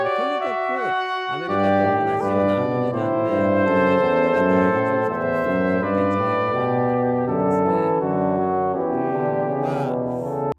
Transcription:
0.04 1.48 F#4 medium
0.04 0.40 D5 loud
0.41 0.76 E5 medium
0.77 1.47 F#5 medium
1.48 1.86 G2 medium
1.48 2.22 G4 medium
1.48 1.95 D5 medium
1.84 2.21 A2 medium
2.21 2.56 G2 medium
2.21 2.67 B4 medium
2.21 2.89 D5 medium
2.56 2.92 B2 medium
2.93 3.28 A2 medium
2.93 3.67 E4 medium
2.93 5.06 C5 medium
3.29 3.66 G2 medium
3.65 3.99 F#2 medium
3.65 4.37 A4 medium
4.00 4.35 E2 loud
4.36 4.72 F#2 loud
4.36 5.08 A4 medium
4.72 5.07 A2 medium
5.08 5.44 E2 medium
5.08 5.84 C5 medium
5.08 5.85 E5 medium
5.45 5.83 F#2 medium
5.81 6.16 G2 medium
5.81 6.54 B4 medium
5.81 7.29 D5 medium
6.17 6.53 A2 medium
6.53 7.26 B2 loud
6.53 7.27 G4 medium
7.27 7.74 F#2 medium
7.27 7.62 D3 medium
7.27 8.00 A4 medium
7.64 8.01 E3 medium
8.01 8.76 F#2 medium
8.01 8.38 D3 medium
8.01 8.74 F#4 medium
8.38 8.77 F#3 medium
8.74 10.52 E2 medium
8.74 9.11 E3 medium
8.74 9.90 G4 medium
9.12 9.50 D3 medium
9.48 9.87 C#3 loud
9.85 10.21 B2 medium
10.21 10.52 C#3 medium
10.21 10.52 A4 medium

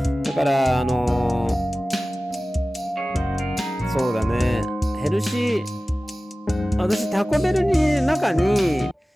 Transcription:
0.00 0.62 C#3 medium
0.00 0.62 C#4 medium
0.00 0.62 B4 medium
0.00 1.10 E5 medium
0.00 0.66 F5 medium
0.05 0.22 C#3 loud
0.05 kick medium
0.05 closed hi-hat medium
0.25 0.92 G#5 medium
0.25 snare medium
0.25 closed hi-hat medium
0.46 closed hi-hat soft
0.66 1.02 F1 loud
0.66 closed hi-hat medium
0.89 1.52 F#5 medium
0.89 closed hi-hat soft
1.07 1.78 F#1 medium
1.07 2.14 F#3 medium
1.07 2.14 C#4 medium
1.07 2.15 A#4 medium
1.07 2.15 D#5 medium
1.07 kick medium
1.07 closed hi-hat medium
1.07 tambourine soft
1.30 closed hi-hat soft
1.49 2.36 F5 medium
1.49 kick medium
1.49 closed hi-hat medium
1.49 tambourine soft
1.73 closed hi-hat soft
1.90 snare loud
1.90 closed hi-hat medium
1.90 tambourine medium
2.13 closed hi-hat soft
2.32 2.72 D#5 medium
2.32 closed hi-hat medium
2.32 tambourine soft
2.54 kick medium
2.54 closed hi-hat medium
2.74 3.18 F5 loud
2.74 closed hi-hat medium
2.74 tambourine medium
2.97 3.15 G#4 medium
2.97 3.15 C#5 medium
3.14 3.51 F#1 medium
3.14 3.94 F#3 medium
3.14 3.94 C#4 medium
3.14 3.38 F#4 medium
3.14 3.95 A#4 medium
3.14 3.37 C5 medium
3.14 3.95 D#5 medium
3.14 3.59 F#5 medium
3.14 kick medium
3.14 closed hi-hat medium
3.38 3.57 F4 medium
3.38 3.57 A#4 medium
3.38 closed hi-hat medium
3.57 3.79 D#4 medium
3.57 3.79 G#4 medium
3.57 3.94 A#5 loud
3.57 muted fingered electric bass stroke medium
3.57 snare loud
3.57 closed hi-hat medium
3.57 tambourine medium
3.79 3.96 A#1 medium
3.79 4.39 C#4 medium
3.79 4.38 F#4 medium
3.79 closed hi-hat soft
3.93 3.99 B5 medium
3.99 7.28 C6 medium
3.99 closed hi-hat medium
3.99 tambourine soft
4.22 4.38 G1 medium
4.22 kick medium
4.22 closed hi-hat medium
4.39 4.60 G#1 loud
4.39 5.46 G#3 medium
4.39 5.47 D#4 medium
4.39 5.47 C5 medium
4.39 5.48 F#5 medium
4.39 kick loud
4.39 closed hi-hat medium
4.39 tambourine soft
4.63 closed hi-hat soft
4.82 muted fingered electric bass stroke soft
4.82 kick medium
4.82 closed hi-hat medium
4.82 tambourine soft
5.06 5.76 G#2 medium
5.06 closed hi-hat soft
5.24 snare loud
5.24 closed hi-hat loud
5.24 tambourine medium
5.47 snare soft
5.47 closed hi-hat soft
5.66 closed hi-hat medium
5.66 tambourine soft
5.88 kick medium
5.88 closed hi-hat soft
6.08 closed hi-hat medium
6.08 tambourine soft
6.31 closed hi-hat soft
6.47 6.68 F#2 medium
6.47 7.27 G#3 medium
6.47 7.27 D#4 medium
6.47 7.28 C5 medium
6.47 7.28 F#5 medium
6.47 kick medium
6.47 closed hi-hat medium
6.47 tambourine soft
6.72 6.88 G#2 medium
6.72 kick medium
6.72 closed hi-hat medium
6.90 7.57 D#5 loud
6.90 snare loud
6.90 closed hi-hat medium
6.90 tambourine medium
7.32 7.67 C2 loud
7.32 open hi-hat medium
7.32 tambourine soft
7.56 8.41 F5 loud
7.56 closed hi-hat medium
7.72 8.09 C#2 loud
7.72 8.12 C#3 medium
7.72 8.12 C4 medium
7.72 8.13 F4 medium
7.72 8.14 D#5 medium
7.72 kick loud
7.72 closed hi-hat medium
7.72 crash medium
7.72 tambourine soft
7.97 closed hi-hat medium
8.15 closed hi-hat medium
8.15 tambourine soft
8.36 8.89 C2 medium
8.36 8.61 C#3 medium
8.36 8.62 C4 medium
8.36 8.62 F4 medium
8.36 8.63 D#5 medium
8.36 kick loud
8.36 closed hi-hat medium
8.40 8.91 F#5 loud
8.56 snare loud
8.56 closed hi-hat loud
8.56 tambourine medium
8.78 8.91 C3 medium
8.78 8.91 C#3 medium
8.78 8.85 E4 soft
8.78 8.91 D#5 medium
8.78 snare soft
8.78 closed hi-hat soft
8.86 8.91 F3 medium

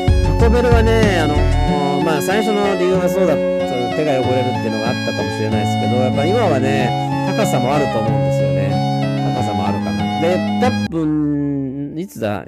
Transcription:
0.00 0.39 F#3 medium
0.00 0.71 C#4 medium
0.00 1.35 F#4 medium
0.07 0.34 F#1 medium
0.07 1.68 A4 medium
0.07 0.26 G#5 loud
0.07 kick loud
0.07 shaker medium
0.24 1.05 A5 medium
0.24 snare soft
0.24 shaker soft
0.39 0.66 C#2 medium
0.39 1.67 F#3 medium
0.39 kick medium
0.39 shaker medium
0.55 shaker medium
0.71 0.98 G#1 medium
0.71 1.03 C#4 medium
0.71 kick medium
0.71 shaker soft
0.87 shaker soft
1.03 1.30 A1 loud
1.03 1.99 C#4 medium
1.03 1.40 F#5 loud
1.03 snare loud
1.03 shaker medium
1.19 shaker medium
1.35 1.62 E1 medium
1.35 3.90 F#4 medium
1.35 1.54 E5 medium
1.35 shaker soft
1.52 2.03 F#5 loud
1.52 shaker medium
1.67 2.93 F#3 medium
1.67 2.63 A4 medium
1.99 2.31 C#4 medium
1.99 2.18 A5 loud
2.17 2.34 G#5 loud
2.31 3.27 C#4 medium
2.31 2.67 F#5 loud
2.63 4.23 A4 medium
2.63 2.84 E5 loud
2.82 2.97 D#5 medium
2.94 4.29 F#3 medium
2.94 3.62 C#5 loud
3.27 3.59 C#4 medium
3.59 4.55 C#4 medium
3.59 3.93 F#5 loud
3.90 4.30 F#4 medium
3.90 4.09 E5 loud
4.08 4.56 F#5 loud
4.23 5.50 A2 medium
4.23 5.18 A4 medium
4.55 5.82 C#4 medium
4.55 4.70 A5 loud
4.70 5.47 G#5 loud
4.86 6.13 A3 medium
5.19 6.79 A4 medium
5.51 6.79 A2 medium
5.51 6.11 F#5 loud
5.83 7.11 C#4 medium
6.14 6.85 A3 medium
6.14 6.48 F#5 loud
6.46 9.03 E4 medium
6.46 6.61 E5 loud
6.62 7.07 F#5 loud
6.79 8.06 C#3 medium
6.79 7.74 G#4 medium
7.10 8.38 C#4 medium
7.10 7.28 A5 medium
7.27 7.44 G#5 loud
7.42 8.71 G#3 medium
7.42 7.74 F#5 loud
7.75 9.36 G#4 medium
7.75 7.93 E5 loud
7.91 8.07 D#5 medium
8.06 9.35 C#3 medium
8.06 8.70 C#5 loud
8.39 9.42 C#4 medium
8.70 9.99 G#3 medium
8.70 9.04 F#5 loud
9.02 10.87 D#4 medium
9.02 9.19 E5 medium
9.18 9.68 F#5 loud
9.36 10.63 G#2 medium
9.36 10.30 G#4 medium
9.66 10.87 B3 medium
9.66 9.82 A5 medium
9.83 10.01 G#5 medium
9.99 10.87 G#3 medium
9.99 10.33 F#5 loud
10.31 10.87 G#4 medium
10.31 10.49 E5 medium
10.47 10.65 F#5 medium
10.64 10.87 G#2 medium
10.64 10.87 G#5 loud

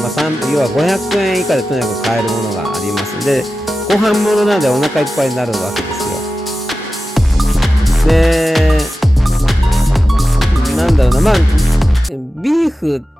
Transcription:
0.00 0.11 G#3 medium
0.00 7.12 A#3 medium
0.00 0.11 F#4 medium
0.00 7.12 G#4 medium
0.00 0.11 A#4 loud
0.00 3.41 F#5 medium
0.09 maracas soft
0.19 clap loud
0.19 maracas soft
0.33 maracas soft
0.42 1.79 G#3 medium
0.42 1.79 F#4 medium
0.42 1.79 A#4 medium
0.42 open hi-hat loud
0.42 maracas medium
0.56 maracas soft
0.65 maracas soft
0.79 clap soft
0.79 maracas soft
0.89 open hi-hat loud
0.89 maracas medium
1.02 maracas soft
1.12 clap loud
1.12 maracas soft
1.26 maracas soft
1.35 open hi-hat medium
1.35 maracas medium
1.49 maracas soft
1.58 maracas soft
1.72 maracas soft
1.82 2.26 G#3 medium
1.82 2.26 F#4 medium
1.82 2.26 A#4 medium
1.82 open hi-hat medium
1.82 maracas medium
1.95 maracas soft
2.05 clap loud
2.05 maracas soft
2.18 2.25 A#5 medium
2.18 maracas soft
2.28 3.65 G#3 medium
2.28 3.65 F#4 medium
2.28 3.65 G#4 medium
2.28 2.37 A#5 medium
2.28 open hi-hat medium
2.28 maracas medium
2.42 maracas soft
2.51 maracas soft
2.65 2.98 C#6 medium
2.65 maracas soft
2.74 open hi-hat medium
2.74 maracas medium
2.88 maracas soft
2.97 clap loud
2.97 maracas soft
3.11 maracas soft
3.21 open hi-hat medium
3.21 maracas medium
3.34 maracas soft
3.44 7.13 G#5 medium
3.44 maracas soft
3.58 maracas soft
3.67 3.83 G#3 medium
3.67 3.83 F#4 medium
3.67 3.83 A#4 loud
3.67 open hi-hat medium
3.67 maracas medium
3.81 maracas soft
3.91 clap loud
3.91 maracas soft
4.05 maracas soft
4.14 5.51 G#3 medium
4.14 5.51 F#4 medium
4.14 5.51 A#4 medium
4.14 open hi-hat medium
4.14 maracas medium
4.28 maracas soft
4.37 maracas soft
4.51 clap soft
4.51 maracas soft
4.61 open hi-hat medium
4.61 maracas medium
4.74 maracas soft
4.83 clap loud
4.83 maracas soft
4.98 maracas soft
5.06 open hi-hat medium
5.06 maracas medium
5.21 maracas soft
5.30 maracas soft
5.45 maracas soft
5.53 5.98 G#3 medium
5.53 5.98 F#4 medium
5.53 5.98 A#4 medium
5.53 open hi-hat medium
5.53 maracas medium
5.67 maracas soft
5.77 clap loud
5.77 maracas soft
5.90 5.97 A#5 medium
5.90 maracas soft
6.00 7.15 G#3 medium
6.00 7.15 F#4 medium
6.00 7.15 G#4 medium
6.00 6.09 A#5 medium
6.00 open hi-hat loud
6.00 maracas medium
6.14 maracas soft
6.23 maracas soft
6.38 maracas soft
6.46 open hi-hat medium
6.46 maracas medium
6.60 maracas soft
6.69 clap loud
6.69 maracas soft
6.84 maracas soft
6.93 open hi-hat medium
6.93 maracas medium
7.07 maracas soft
7.16 7.51 D#1 medium
7.16 kick loud
7.16 crash loud
7.16 maracas medium
7.30 closed hi-hat soft
7.30 maracas soft
7.40 open hi-hat loud
7.40 high woodblock medium
7.40 maracas loud
7.53 7.61 D#1 medium
7.53 closed hi-hat medium
7.53 maracas soft
7.62 7.85 C#2 loud
7.62 kick loud
7.62 clap loud
7.62 maracas medium
7.76 closed hi-hat soft
7.76 maracas soft
7.86 8.21 D#1 medium
7.86 open hi-hat loud
7.86 maracas medium
8.00 closed hi-hat medium
8.00 maracas soft
8.09 kick loud
8.09 maracas soft
8.23 clap soft
8.23 closed hi-hat medium
8.23 maracas soft
8.32 open hi-hat loud
8.32 maracas medium
8.47 closed hi-hat medium
8.47 maracas soft
8.56 kick loud
8.56 clap loud
8.56 maracas medium
8.70 closed hi-hat medium
8.70 high woodblock medium
8.70 maracas soft
8.79 open hi-hat loud
8.79 maracas medium
8.93 closed hi-hat medium
8.93 maracas soft
9.02 kick loud
9.02 maracas medium
9.16 9.37 D#1 loud
9.16 closed hi-hat soft
9.16 maracas soft
9.26 open hi-hat loud
9.26 high woodblock medium
9.26 maracas loud
9.40 9.84 D#1 medium
9.40 closed hi-hat medium
9.40 maracas soft
9.49 kick loud
9.49 clap loud
9.49 maracas medium
9.62 9.69 A#5 medium
9.62 closed hi-hat soft
9.62 maracas soft
9.72 9.81 A#5 medium
9.72 open hi-hat loud
9.72 maracas medium
9.86 10.17 F1 loud
9.86 closed hi-hat medium
9.86 maracas soft
9.95 kick loud
9.95 maracas medium
10.09 10.42 C#6 medium
10.09 closed hi-hat medium
10.09 maracas soft
10.19 10.54 D#1 loud
10.19 open hi-hat loud
10.19 high woodblock medium
10.19 maracas loud
10.32 closed hi-hat medium
10.32 maracas soft
10.42 kick loud
10.42 clap loud
10.42 maracas medium
10.56 10.87 D#2 medium
10.56 closed hi-hat medium
10.56 high woodblock medium
10.56 maracas soft
10.65 open hi-hat loud
10.65 maracas medium
10.79 closed hi-hat medium
10.79 maracas soft
10.89 11.23 D#1 loud
10.89 kick loud
10.89 maracas medium
11.02 closed hi-hat soft
11.02 maracas soft
11.12 open hi-hat loud
11.12 high woodblock medium
11.12 maracas medium
11.26 11.34 D#1 loud
11.26 closed hi-hat medium
11.26 maracas soft
11.35 11.57 C#2 loud
11.35 kick loud
11.35 clap loud
11.35 maracas soft
11.49 closed hi-hat soft
11.49 maracas soft
11.58 11.93 D#1 loud
11.58 open hi-hat loud
11.58 maracas medium
11.72 closed hi-hat medium
11.72 maracas soft
11.82 kick loud
11.82 maracas medium
11.95 clap soft
11.95 closed hi-hat medium
11.95 maracas soft
12.04 open hi-hat loud
12.04 maracas medium

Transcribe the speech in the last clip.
まあ、3、要は500円以下でとにかく買えるものがありますで、ご飯物なんでお腹いっぱいになるわけですよ。で、なんだろうな、まあ、ビーフ